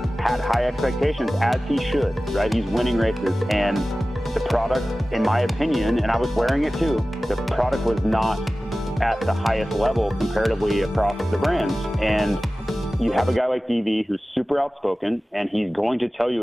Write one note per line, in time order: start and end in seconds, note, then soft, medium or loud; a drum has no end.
0.00 0.14 F#3 medium
0.00 0.14 B3 medium
0.00 0.15 A4 loud
0.00 7.93 A4 medium
0.00 3.97 G5 medium
0.00 13.37 G5 medium
0.00 13.37 A5 medium
0.00 kick loud
0.00 closed hi-hat medium
0.04 7.94 D5 medium
0.04 7.93 B5 medium
0.19 7.97 B4 medium
0.19 kick medium
0.19 cross-stick medium
0.29 0.48 G1 loud
0.29 0.38 B4 medium
0.29 open hi-hat loud
0.44 0.50 B4 medium
0.44 closed hi-hat medium
0.53 finger snap loud
0.53 kick loud
0.53 closed hi-hat medium
0.68 0.76 G1 medium
0.78 0.98 G1 loud
0.78 1.00 F#3 medium
0.78 1.00 B3 medium
0.78 1.00 A4 loud
0.78 0.88 B4 medium
0.78 open hi-hat loud
0.93 1.00 B4 medium
0.93 closed hi-hat medium
1.03 kick loud
1.03 closed hi-hat medium
1.18 1.35 D5 medium
1.28 1.47 G2 loud
1.28 2.74 F#3 medium
1.28 2.74 B3 medium
1.28 2.74 A4 medium
1.28 cross-stick medium
1.28 open hi-hat loud
1.43 closed hi-hat medium
1.53 finger snap loud
1.53 kick loud
1.53 closed hi-hat medium
1.77 1.97 G1 loud
1.77 1.97 B4 medium
1.77 open hi-hat loud
1.92 cross-stick medium
1.92 closed hi-hat medium
2.02 kick loud
2.02 closed hi-hat medium
2.17 kick medium
2.17 cross-stick medium
2.27 2.46 G1 loud
2.27 2.47 G4 medium
2.27 open hi-hat loud
2.42 closed hi-hat medium
2.52 finger snap loud
2.52 kick loud
2.67 2.74 G1 medium
2.67 open hi-hat medium
2.77 2.96 G1 loud
2.77 3.24 F#3 medium
2.77 3.24 B3 medium
2.77 3.24 A4 medium
2.77 3.26 B4 loud
2.77 open hi-hat loud
2.92 closed hi-hat medium
3.01 kick loud
3.01 closed hi-hat medium
3.16 finger snap soft
3.26 3.46 G2 loud
3.26 3.49 F#3 medium
3.26 3.49 B3 medium
3.26 3.49 A4 loud
3.26 cross-stick medium
3.26 open hi-hat loud
3.41 cross-stick medium
3.41 closed hi-hat medium
3.51 3.87 F#3 loud
3.51 3.87 B3 medium
3.51 3.87 A4 loud
3.51 finger snap loud
3.51 kick loud
3.51 closed hi-hat medium
3.76 3.95 G1 loud
3.76 open hi-hat loud
3.91 4.11 F#3 medium
3.91 4.11 B3 medium
3.91 4.11 A4 loud
3.91 closed hi-hat medium
4.01 7.93 A5 medium
4.01 kick loud
4.01 closed hi-hat medium
4.16 kick medium
4.16 cross-stick medium
4.25 4.45 G1 loud
4.25 4.35 B4 medium
4.25 open hi-hat loud
4.40 4.47 B4 medium
4.40 closed hi-hat medium
4.50 finger snap loud
4.50 kick loud
4.50 closed hi-hat medium
4.65 4.72 G1 medium
4.75 4.94 G1 loud
4.75 4.97 F#3 medium
4.75 4.97 B3 medium
4.75 4.97 A4 loud
4.75 4.85 B4 medium
4.75 open hi-hat loud
4.90 4.96 B4 medium
4.90 closed hi-hat medium
5.00 kick loud
5.00 closed hi-hat medium
5.15 5.31 D5 medium
5.24 5.44 G2 loud
5.24 6.71 F#3 medium
5.24 6.71 B3 medium
5.24 6.71 A4 medium
5.24 cross-stick medium
5.24 open hi-hat loud
5.39 closed hi-hat medium
5.49 finger snap loud
5.49 kick loud
5.74 5.94 G1 loud
5.74 5.94 B4 medium
5.74 open hi-hat loud
5.89 cross-stick medium
5.89 closed hi-hat medium
5.99 kick loud
5.99 closed hi-hat medium
6.14 6.22 D5 medium
6.14 kick medium
6.14 cross-stick medium
6.24 6.43 G1 loud
6.24 6.36 B4 medium
6.24 open hi-hat loud
6.39 6.55 E5 medium
6.39 closed hi-hat medium
6.49 finger snap loud
6.49 kick loud
6.64 6.71 G1 medium
6.64 open hi-hat medium
6.73 6.93 G1 loud
6.73 7.21 F#3 medium
6.73 7.21 B3 medium
6.73 7.21 A4 medium
6.73 open hi-hat loud
6.88 closed hi-hat medium
6.98 kick loud
6.98 closed hi-hat medium
7.13 finger snap soft
7.23 7.42 G1 medium
7.23 cross-stick medium
7.23 open hi-hat loud
7.38 7.49 F#3 medium
7.38 7.49 B3 medium
7.38 7.49 A4 loud
7.38 7.88 D5 medium
7.38 cross-stick medium
7.38 closed hi-hat medium
7.48 finger snap loud
7.48 kick loud
7.48 closed hi-hat medium
7.63 kick medium
7.72 7.92 G1 medium
7.72 8.69 G3 medium
7.72 8.69 E4 medium
7.72 8.70 A4 medium
7.72 open hi-hat loud
7.88 closed hi-hat medium
7.97 13.37 A4 medium
7.97 13.37 G5 medium
7.97 13.37 D6 medium
7.97 13.37 E6 medium
7.97 kick loud
7.97 closed hi-hat medium
8.12 kick medium
8.12 cross-stick medium
8.12 high conga loud
8.22 8.42 F1 loud
8.22 8.32 A4 medium
8.22 open hi-hat loud
8.37 8.43 A4 medium
8.37 closed hi-hat medium
8.47 finger snap loud
8.47 kick loud
8.47 closed hi-hat medium
8.62 8.69 F1 medium
8.72 8.91 F1 loud
8.72 8.94 G3 medium
8.72 8.94 E4 medium
8.72 8.81 A4 medium
8.72 8.94 A4 loud
8.72 open hi-hat loud
8.87 8.93 A4 medium
8.87 closed hi-hat medium
8.87 low conga medium
8.97 kick loud
8.97 closed hi-hat medium
9.11 9.28 C5 medium
9.21 9.41 F2 loud
9.21 10.68 G3 medium
9.21 10.68 E4 medium
9.21 10.68 A4 medium
9.21 cross-stick medium
9.21 open hi-hat loud
9.36 closed hi-hat medium
9.46 finger snap loud
9.46 kick loud
9.46 high conga loud
9.61 low conga loud
9.71 9.90 F1 loud
9.71 9.90 A4 medium
9.71 open hi-hat loud
9.71 muted conga medium
9.86 cross-stick medium
9.86 closed hi-hat medium
9.96 kick loud
9.96 closed hi-hat medium
10.10 kick medium
10.10 cross-stick medium
10.10 high conga medium
10.21 10.40 F1 loud
10.21 10.40 F4 medium
10.21 open hi-hat loud
10.35 closed hi-hat medium
10.45 finger snap loud
10.45 kick loud
10.45 closed hi-hat medium
10.60 10.67 F1 medium
10.60 open hi-hat medium
10.70 10.89 F1 loud
10.70 11.17 G3 medium
10.70 11.17 E4 medium
10.70 11.20 A4 loud
10.70 11.17 A4 medium
10.70 open hi-hat loud
10.70 high conga medium
10.85 closed hi-hat medium
10.85 low conga medium
10.95 kick loud
10.95 closed hi-hat medium
11.10 finger snap soft
11.19 11.39 F2 loud
11.19 11.42 G3 loud
11.19 11.42 E4 medium
11.19 11.42 A4 loud
11.19 cross-stick medium
11.19 open hi-hat loud
11.19 muted conga medium
11.34 cross-stick medium
11.34 closed hi-hat medium
11.44 11.80 G3 medium
11.44 11.81 E4 medium
11.44 11.81 A4 loud
11.44 finger snap loud
11.44 kick loud
11.44 closed hi-hat medium
11.44 high conga loud
11.60 muted conga medium
11.60 low conga medium
11.69 11.89 F1 loud
11.69 open hi-hat loud
11.84 12.05 G3 medium
11.84 12.05 E4 medium
11.84 12.05 A4 loud
11.84 closed hi-hat medium
11.94 kick loud
11.94 closed hi-hat medium
12.09 kick medium
12.09 cross-stick medium
12.09 high conga medium
12.19 12.38 F1 loud
12.19 12.28 A4 medium
12.19 open hi-hat loud
12.34 12.40 A4 medium
12.34 closed hi-hat medium
12.44 finger snap loud
12.44 kick loud
12.58 12.66 F1 medium
12.68 12.88 F1 loud
12.68 12.90 G3 loud
12.68 12.90 E4 medium
12.68 12.78 A4 loud
12.68 12.90 A4 loud
12.68 open hi-hat loud
12.68 high conga medium
12.83 12.90 A4 medium
12.83 closed hi-hat medium
12.83 low conga medium
12.93 kick loud
12.93 closed hi-hat medium
13.08 13.25 C5 medium
13.18 13.37 F2 loud
13.18 13.37 G3 medium
13.18 13.37 E4 medium
13.18 13.37 A4 medium
13.18 cross-stick medium
13.18 open hi-hat loud
13.33 closed hi-hat medium